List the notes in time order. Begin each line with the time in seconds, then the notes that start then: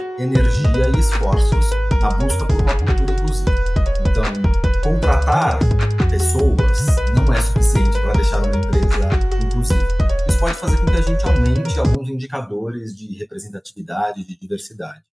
Already playing: F#4
0.35 G#1 B4, kick, closed hi-hat
0.45 closed hi-hat
0.55 D#3, closed hi-hat
0.64 B1 D#5, kick, closed hi-hat
0.74 B4, closed hi-hat
0.84 closed hi-hat
0.94 G#1 A#4, kick, closed hi-hat
1.03 closed hi-hat
1.13 clap, closed hi-hat
1.23 closed hi-hat
1.33 G#1 G#4, kick
1.42 closed hi-hat
1.52 G#1 A#4, kick, closed hi-hat
1.62 closed hi-hat
1.71 B4, closed hi-hat
1.91 F#1 A#4, kick, closed hi-hat
2.01 closed hi-hat
2.10 closed hi-hat
2.20 C#5, closed hi-hat
2.30 F#2 A#4, closed hi-hat
2.40 F#1, closed hi-hat
2.49 F#1 G#4, kick, open hi-hat
2.59 kick, closed hi-hat
2.69 clap, closed hi-hat
2.79 F#2, closed hi-hat
2.88 F#1 F#4, kick, clap
2.98 closed hi-hat
3.08 F#4, closed hi-hat
3.18 closed hi-hat
3.28 closed hi-hat
3.47 E1 B4, kick, closed hi-hat
3.57 closed hi-hat
3.66 closed hi-hat
3.76 E1 D#5, kick, closed hi-hat
3.86 C#5, closed hi-hat
3.95 D#1, closed hi-hat
4.05 E1 B4, kick, closed hi-hat
4.15 closed hi-hat
4.25 clap, closed hi-hat
4.35 closed hi-hat
4.44 E1 A#4, kick
4.54 closed hi-hat
4.64 E1 B4, kick, closed hi-hat
4.74 closed hi-hat
4.83 C#5, closed hi-hat
4.93 G#1
5.03 C#2 B4, kick, closed hi-hat
5.12 closed hi-hat
5.22 closed hi-hat
5.32 E3 C#5, closed hi-hat
5.42 A#4, closed hi-hat
5.47 C#2
5.51 closed hi-hat
5.61 G#2 G#4, kick, open hi-hat
5.71 kick, closed hi-hat
5.81 clap, closed hi-hat
5.91 closed hi-hat
6.00 E2 F#4, kick, clap
6.09 closed hi-hat
6.20 F#4, closed hi-hat
6.29 closed hi-hat
6.39 C#2, kick, closed hi-hat
6.59 G#1 B4, kick, closed hi-hat
6.68 closed hi-hat
6.78 D#3, closed hi-hat
6.88 B1 D#5, kick, closed hi-hat
6.97 B4, closed hi-hat
7.07 closed hi-hat
7.17 G#1 A#4, kick, closed hi-hat
7.27 closed hi-hat
7.36 clap, closed hi-hat
7.46 closed hi-hat
7.56 G#1 G#4, kick
7.65 closed hi-hat
7.75 G#1 A#4, kick, closed hi-hat
7.85 closed hi-hat
7.95 B4, closed hi-hat
8.14 F#1 A#4, kick, closed hi-hat
8.24 closed hi-hat
8.34 closed hi-hat
8.43 C#5, closed hi-hat
8.53 F#2 A#4, closed hi-hat
8.63 F#1, closed hi-hat
8.73 F#1 G#4, kick, open hi-hat
8.83 kick, closed hi-hat
8.92 clap, closed hi-hat
9.02 F#2, closed hi-hat
9.12 F#1 F#4, kick, clap
9.21 closed hi-hat
9.31 F#4, closed hi-hat
9.41 closed hi-hat
9.51 closed hi-hat
9.70 E1 B4, kick, closed hi-hat
9.80 closed hi-hat
9.90 closed hi-hat
10.00 E1 D#5, kick, closed hi-hat
10.09 C#5, closed hi-hat
10.19 D#1, closed hi-hat
10.29 E1 B4, kick, closed hi-hat
10.39 closed hi-hat
10.48 clap, closed hi-hat
10.58 closed hi-hat
10.68 E1 A#4, kick
10.77 closed hi-hat
10.87 E1 B4, kick, closed hi-hat
10.97 closed hi-hat
11.07 C#5, closed hi-hat
11.16 G#1
11.26 C#2 B4, kick, closed hi-hat
11.36 closed hi-hat
11.46 closed hi-hat
11.55 E3 C#5, closed hi-hat
11.65 A#4, closed hi-hat
11.70 C#2
11.75 closed hi-hat
11.85 G#2 G#4, kick, open hi-hat